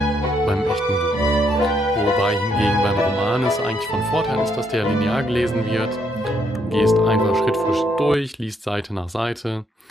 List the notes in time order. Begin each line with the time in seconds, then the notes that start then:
Already playing: D2 B4 G#5
0.22 F#4 A4 B4 F#5
0.69 F#4 B4 D6
1.14 D2 D5 B5
1.50 A5
1.60 F4 B4 G5
1.96 F5
2.06 F4 B4 B5
2.52 E1 E2 B4 G#5
2.97 E4 D5 E5
3.43 E4 G#4 D5 B5
3.89 A1 A2 A4 A5
4.26 G5
4.36 E4 C5 F5
4.72 E5
4.82 D2 F4 B4 D5
5.19 F5
5.30 E1 E2 C5 E5
5.77 B2 A4 C5
6.14 A2
6.24 E1 G#2 D4 G#4 B4
6.61 F2 E4
6.70 A1 A2 E3 A4 C5 A5
7.17 E4 G4 C5 E5
7.54 F4
7.64 E4 C5 E5
7.99 D4
8.10 E1 E2 E4 D5 G#5